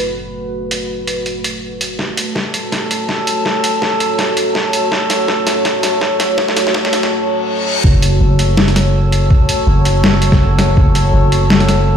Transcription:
0.00 1.97 F#1 medium
0.00 1.95 A3 medium
0.00 1.95 F#4 medium
0.00 1.97 B4 medium
0.71 closed hi-hat medium
1.07 closed hi-hat medium
1.26 closed hi-hat soft
1.44 closed hi-hat medium
1.81 closed hi-hat medium
1.99 7.80 A3 medium
1.99 7.80 F#4 medium
1.99 7.11 A4 medium
1.99 7.80 C#5 medium
1.99 kick medium
1.99 snare soft
2.17 closed hi-hat medium
2.35 kick medium
2.35 snare soft
2.54 closed hi-hat medium
2.72 kick medium
2.72 snare soft
2.72 closed hi-hat soft
2.91 closed hi-hat medium
3.09 kick medium
3.09 snare medium
3.27 closed hi-hat medium
3.45 kick loud
3.45 snare medium
3.64 closed hi-hat medium
3.82 kick loud
3.82 snare medium
4.00 closed hi-hat medium
4.18 kick medium
4.18 snare medium
4.18 closed hi-hat soft
4.37 closed hi-hat medium
4.55 kick medium
4.55 snare medium
4.73 closed hi-hat medium
4.92 kick medium
4.92 snare medium
5.10 snare medium
5.10 closed hi-hat medium
5.28 kick loud
5.28 snare medium
5.47 snare medium
5.47 closed hi-hat medium
5.65 kick loud
5.65 snare medium
5.65 closed hi-hat soft
5.83 snare medium
5.83 closed hi-hat medium
6.01 kick loud
6.01 snare medium
6.20 snare medium
6.20 closed hi-hat medium
6.38 kick loud
6.38 snare medium
6.48 snare medium
6.57 snare medium
6.57 closed hi-hat medium
6.67 snare medium
6.74 kick loud
6.74 snare loud
6.85 snare medium
6.93 snare loud
6.93 closed hi-hat medium
7.03 snare medium
7.11 reverse cymbal medium
7.84 8.20 F#1 medium
7.84 11.97 A3 medium
7.84 11.97 F#4 medium
7.84 11.97 A4 medium
7.84 11.97 C#5 medium
7.84 kick loud
8.02 closed hi-hat medium
8.21 9.29 F#1 medium
8.39 closed hi-hat medium
8.57 snare loud
8.68 snare soft
8.68 closed hi-hat soft
8.76 snare medium
8.76 closed hi-hat medium
9.12 closed hi-hat medium
9.31 kick loud
9.49 closed hi-hat medium
9.67 10.76 F#1 loud
9.85 closed hi-hat medium
10.04 snare loud
10.14 snare soft
10.22 closed hi-hat medium
10.32 kick loud
10.32 snare soft
10.32 snare medium
10.59 snare medium
10.59 closed hi-hat medium
10.77 11.12 F#1 loud
10.77 kick loud
10.95 closed hi-hat medium
11.13 11.97 F#1 loud
11.32 closed hi-hat medium
11.50 snare loud
11.60 snare soft
11.60 closed hi-hat soft
11.69 snare medium
11.69 closed hi-hat medium

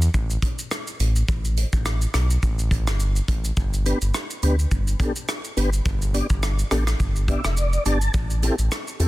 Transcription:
0.02 shaker medium
0.14 0.37 A1 loud
0.14 kick medium
0.14 shaker medium
0.30 shaker medium
0.42 kick medium
0.42 closed hi-hat medium
0.42 shaker medium
0.59 shaker medium
0.71 cross-stick medium
0.71 shaker medium
0.87 shaker soft
1.00 1.23 A1 medium
1.00 closed hi-hat medium
1.00 shaker medium
1.16 shaker medium
1.28 1.65 A1 loud
1.28 kick loud
1.28 shaker medium
1.45 shaker medium
1.57 closed hi-hat medium
1.57 shaker medium
1.73 2.06 A1 medium
1.73 kick loud
1.73 shaker medium
1.85 cross-stick medium
1.85 shaker medium
2.02 shaker medium
2.14 2.37 B1 loud
2.14 cross-stick medium
2.14 closed hi-hat medium
2.14 shaker soft
2.30 shaker medium
2.43 2.89 A1 loud
2.43 kick medium
2.43 shaker medium
2.59 shaker soft
2.71 kick medium
2.71 closed hi-hat medium
2.71 shaker medium
2.87 3.21 G1 medium
2.87 cross-stick medium
2.87 shaker medium
3.00 shaker medium
3.16 shaker soft
3.28 3.51 A1 loud
3.28 kick loud
3.28 closed hi-hat medium
3.28 shaker medium
3.44 shaker medium
3.57 3.93 G1 loud
3.57 kick loud
3.57 shaker medium
3.73 shaker medium
3.86 3.98 B3 medium
3.86 3.98 D4 medium
3.86 3.98 G4 medium
3.86 3.99 B4 medium
3.86 closed hi-hat medium
3.86 shaker medium
4.01 4.12 G1 medium
4.01 shaker medium
4.14 cross-stick medium
4.14 shaker medium
4.30 shaker medium
4.43 4.66 D2 loud
4.43 4.56 B3 medium
4.43 4.56 D4 medium
4.43 4.56 G4 medium
4.43 4.56 B4 medium
4.43 closed hi-hat medium
4.43 shaker soft
4.59 shaker medium
4.71 4.95 G1 loud
4.71 kick medium
4.71 shaker medium
4.87 shaker medium
5.00 5.13 B3 medium
5.00 5.13 D4 medium
5.00 5.13 G4 medium
5.00 5.13 A4 loud
5.00 kick medium
5.00 closed hi-hat medium
5.00 shaker medium
5.16 shaker medium
5.28 cross-stick loud
5.28 shaker medium
5.44 shaker soft
5.57 5.80 G1 medium
5.57 5.70 B3 medium
5.57 5.70 D4 medium
5.57 5.70 G4 medium
5.57 5.70 B4 medium
5.57 closed hi-hat medium
5.57 shaker medium
5.73 shaker medium
5.86 6.22 G1 loud
5.86 kick loud
5.86 shaker medium
6.02 shaker medium
6.14 6.27 B3 medium
6.14 6.27 D4 medium
6.14 6.27 G4 medium
6.14 6.27 D5 medium
6.14 closed hi-hat medium
6.14 shaker medium
6.30 6.63 G1 medium
6.30 kick loud
6.30 shaker medium
6.43 cross-stick medium
6.43 shaker medium
6.59 shaker medium
6.71 6.94 A1 medium
6.71 6.84 B3 medium
6.71 6.84 D4 medium
6.71 6.84 G4 medium
6.71 6.84 A4 medium
6.71 cross-stick medium
6.71 closed hi-hat medium
6.71 shaker soft
6.87 cross-stick loud
6.87 shaker medium
7.00 7.36 G1 loud
7.00 kick medium
7.00 shaker medium
7.16 shaker medium
7.28 7.41 B3 medium
7.28 7.41 D4 medium
7.28 7.41 G4 medium
7.28 7.41 D5 loud
7.28 7.55 E5 medium
7.28 kick medium
7.28 closed hi-hat medium
7.28 shaker medium
7.44 7.78 F1 medium
7.44 cross-stick medium
7.44 shaker medium
7.57 7.84 D5 medium
7.57 shaker medium
7.73 shaker soft
7.86 8.09 G1 medium
7.86 7.98 B3 medium
7.86 7.98 D4 medium
7.86 7.98 G4 medium
7.86 7.98 D5 medium
7.86 8.12 A5 medium
7.86 closed hi-hat medium
7.86 shaker medium
8.01 shaker medium
8.14 8.50 A1 loud
8.14 kick loud
8.14 shaker medium
8.30 shaker medium
8.43 8.56 C4 medium
8.43 8.56 E4 medium
8.43 8.56 G4 medium
8.43 8.56 A4 medium
8.43 closed hi-hat medium
8.43 shaker medium
8.59 8.69 A1 medium
8.59 shaker medium
8.71 cross-stick medium
8.71 shaker medium
8.87 shaker medium
9.00 9.07 E2 medium
9.00 9.07 C4 medium
9.00 9.07 E4 medium
9.00 9.07 G4 medium
9.00 9.07 A4 medium
9.00 closed hi-hat medium
9.00 shaker soft

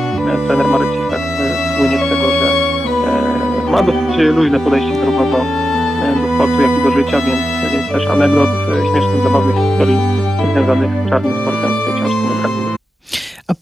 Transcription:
0.00 0.17 B2 medium
0.00 0.16 D4 medium
0.00 0.19 F#4 medium
0.00 0.19 F#5 medium
0.16 1.12 D2 medium
0.16 1.15 D4 medium
0.16 1.11 B4 medium
0.16 1.12 B5 loud
1.12 2.86 E2 medium
1.12 2.86 C#4 medium
1.12 2.02 E5 medium
1.12 1.98 E6 loud
2.00 2.87 C#5 loud
2.00 2.88 C#6 loud
2.84 4.48 D#2 medium
2.84 3.67 B3 medium
2.84 3.70 B4 medium
2.84 3.69 B5 medium
3.67 4.48 B3 medium
3.67 4.11 G4 medium
3.67 4.10 G5 medium
4.09 4.50 F#4 medium
4.09 4.49 F#5 medium
4.49 7.87 E2 medium
4.49 4.92 B3 medium
4.49 5.33 G4 medium
4.49 5.35 G5 medium
4.91 5.35 D4 medium
5.32 5.76 C#4 medium
5.32 6.17 A4 medium
5.32 6.20 A5 loud
5.75 7.07 B3 medium
6.16 7.10 B4 medium
6.16 7.08 B5 loud
7.07 7.90 B3 medium
7.07 7.92 E5 medium
7.07 7.90 E6 medium
7.91 11.22 G2 medium
7.91 8.14 D3 medium
7.91 8.72 D5 medium
7.91 8.75 D6 loud
8.12 8.33 G3 medium
8.32 8.54 B3 medium
8.53 8.76 G3 medium
8.73 8.96 D3 medium
8.73 9.55 B4 medium
8.73 9.58 B5 loud
8.95 9.17 G3 medium
9.15 9.38 B3 medium
9.37 9.57 G3 medium
9.55 9.79 D3 medium
9.55 10.40 G4 medium
9.55 10.40 G5 loud
9.78 10.00 G3 medium
9.98 10.20 B3 medium
10.18 10.40 G3 medium
10.38 10.62 D3 medium
10.38 10.83 E4 medium
10.38 10.85 E5 medium
10.61 10.84 G3 medium
10.81 11.06 B3 medium
10.81 11.25 D4 medium
10.81 11.25 D5 medium
11.04 11.26 G3 medium
11.24 12.77 A2 medium
11.24 12.06 D5 medium
11.24 12.08 D6 loud
11.28 11.49 C3 medium
11.48 11.69 E3 medium
11.68 11.89 A3 medium
11.87 12.07 C4 medium
12.04 12.27 A3 medium
12.04 12.77 C5 medium
12.04 12.77 C6 medium
12.26 12.48 E3 medium
12.47 12.68 C3 medium
12.67 12.77 E3 medium

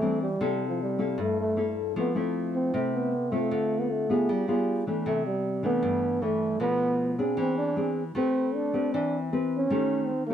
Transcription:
0.00 0.38 E3 medium
0.00 0.27 G3 medium
0.00 0.22 A3 medium
0.00 0.27 C4 medium
0.00 0.27 D4 medium
0.23 0.64 G3 medium
0.41 1.16 C3 medium
0.41 0.96 A#3 soft
0.41 0.96 E4 soft
0.41 0.96 A4 medium
0.69 0.80 F3 medium
0.82 1.23 G3 medium
0.99 1.54 A#3 medium
0.99 1.54 E4 soft
0.99 1.54 A4 medium
1.18 1.94 G2 medium
1.18 1.39 A3 medium
1.41 1.75 A3 medium
1.56 1.92 A#3 soft
1.56 1.93 E4 medium
1.56 1.93 A4 medium
1.96 2.72 F3 medium
1.96 2.07 A3 soft
1.96 2.16 B3 medium
1.96 2.08 C4 soft
1.96 2.08 E4 soft
2.15 2.70 A3 medium
2.15 2.70 C4 medium
2.15 2.71 E4 medium
2.56 2.96 C4 medium
2.74 3.49 C3 medium
2.74 3.12 A3 soft
2.74 3.12 C4 soft
2.74 3.12 E4 medium
2.95 3.35 B3 medium
3.32 4.06 A3 medium
3.32 3.81 A3 medium
3.32 4.06 C4 medium
3.32 4.06 F4 medium
3.51 4.27 D3 medium
3.80 3.93 B3 medium
3.92 4.33 A3 medium
4.10 4.45 B3 soft
4.10 4.45 F4 medium
4.10 4.45 G#4 medium
4.29 4.86 G3 medium
4.29 4.49 G3 medium
4.48 4.84 G3 medium
4.48 4.83 B3 medium
4.48 4.83 F4 medium
4.48 4.84 G#4 medium
4.87 5.22 E3 medium
4.87 5.23 A3 medium
4.87 5.22 D4 medium
5.06 5.81 C3 medium
5.06 5.25 A3 medium
5.27 5.62 G3 medium
5.63 6.18 E3 medium
5.63 6.19 A3 medium
5.63 6.26 B3 medium
5.63 6.19 D4 medium
5.83 6.58 G2 medium
6.22 6.57 E3 medium
6.22 6.57 A3 soft
6.22 6.61 A3 medium
6.22 6.58 D4 medium
6.60 7.36 B2 medium
6.60 7.15 F3 soft
6.60 7.15 A3 soft
6.60 7.15 B3 loud
6.60 7.16 D4 medium
7.18 7.74 C4 medium
7.18 7.74 D4 medium
7.18 7.74 G#4 medium
7.37 8.13 E3 medium
7.37 7.57 C4 medium
7.58 7.94 D4 medium
7.76 8.01 C4 soft
7.76 8.02 D4 soft
7.76 8.02 G#4 medium
8.15 8.91 A3 medium
8.15 8.70 C4 soft
8.15 8.56 C4 loud
8.15 8.70 G4 soft
8.15 8.71 B4 medium
8.55 8.93 D4 medium
8.73 9.29 C4 medium
8.73 9.29 G4 soft
8.73 9.29 B4 medium
8.94 9.69 E3 medium
8.94 9.18 D4 medium
9.33 9.68 C4 medium
9.33 9.68 G4 soft
9.33 9.68 B4 medium
9.57 10.08 C#4 medium
9.70 10.34 D#3 medium
9.70 10.09 A3 medium
9.70 10.09 C#4 soft
9.70 10.09 G4 medium
10.07 10.27 C4 medium
10.27 10.34 A#3 medium
10.27 10.34 C#4 medium
10.27 10.34 G4 medium

